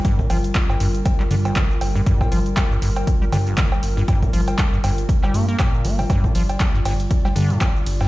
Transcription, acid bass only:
X:1
M:4/4
L:1/16
Q:"Swing 16ths" 1/4=119
K:Gm
V:1 name="Acid bass" clef=bass
G,, B,, F, z2 G,, G,, z2 G, D, G,,, G, z2 G,, | G,, B,, F, z2 G,, G,, z2 G, D, G,,, G, z2 G,, | G,, B,, F, z2 G,, G,, z2 G, B, B, B,,2 B, F,, | G,, B,, F, z2 G,, G,, z2 G, D, A,, G, z2 G,, |]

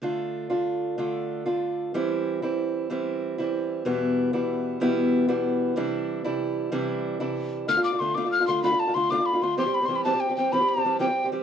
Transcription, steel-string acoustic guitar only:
X:1
M:12/8
L:1/16
Q:3/8=126
K:Ddor
V:1 name="Steel-string acoustic guitar"
[D,A,DF]6 [D,A,DF]6 [D,A,DF]6 [D,A,DF]6 | [E,G,CE]6 [E,G,CE]6 [E,G,CE]6 [E,G,CE]6 | [E,,B,,E,G,B,E]6 [E,,B,,E,G,B,E]6 [E,,B,,E,G,B,E]6 [E,,B,,E,G,B,E]6 | [C,E,G,DE]6 [C,E,G,DE]6 [C,E,G,DE]6 [C,E,G,DE]6 |
[D,A,DF] [A,DF]2 [A,DF] [D,A,DF]2 [D,A,DF] [A,DF]2 [A,DF] [D,A,DF]2 [D,A,DF] [A,DF]2 [A,DF] [D,A,DF]2 [D,A,DF] [A,DF]2 [A,DF] [D,A,DF]2 | [E,G,CG] [G,CG]2 [G,CG] [E,G,CG]2 [E,G,CG] [G,CG]2 [G,CG] [E,G,CG]2 [E,G,CG] [G,CG]2 [G,CG] [E,G,CG]2 [E,G,CG] [G,CG]2 [G,CG] [E,G,CG]2 |]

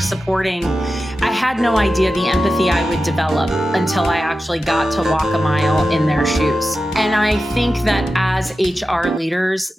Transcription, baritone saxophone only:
X:1
M:4/4
L:1/8
Q:"Swing" 1/4=105
K:Eblyd
V:1 name="Baritone saxophone" clef=bass
z2 D,,2 F,, A,,2 B,,- | B,, G,,2 z E,, E,,2 z | A,, A,, A,, A,,2 B,, A,, G,, | F,, _D,,3 z4 |]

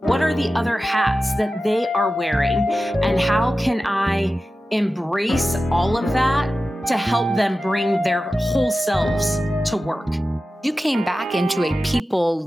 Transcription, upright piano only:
X:1
M:4/4
L:1/8
Q:"Swing 16ths" 1/4=80
K:Fm
V:1 name="Upright piano"
[G,A,EFGB]6- [G,A,EFGB] [A,EFGc] | [A,B,DFAB]6 [^F,=B,=D=EG^G]2 | [F,B,DEG]8 | [F,A,CEGA]8 |]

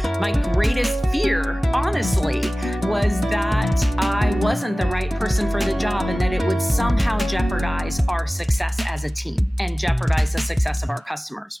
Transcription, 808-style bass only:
X:1
M:4/4
L:1/16
Q:1/4=151
K:Bm
V:1 name="808-style bass" clef=bass
F,,3 F,,,2 F,,, F,,,4 F,,,6 | B,,,3 F,, B,,, B,,,8- B,,, B,,,2- | B,,,3 B,,2 B,,, B,,,4 B,,,3 B,, z2 | F,,,4- F,,, F,,,8- F,,, F,,,2 |
F,,3 F,,,2 F,,, F,,,4 F,,,6 | B,,,3 F,, B,,, B,,,8- B,,, B,,,2- | B,,,3 B,,2 B,,, B,,,4 B,,,3 B,, z2 |]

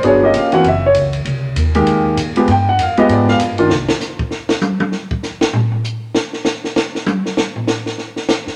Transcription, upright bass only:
X:1
M:4/4
L:1/8
Q:"Swing" 1/4=196
K:Gphr
V:1 name="Upright bass" clef=bass
G,,,2 B,,,2 _G,,,2 _D,,2 | C,,2 E,,2 F,, z B,,2 | G,,2 F,,2 A,,2 G,,2 | C,, z6 z |
z8 | z8 | z8 |]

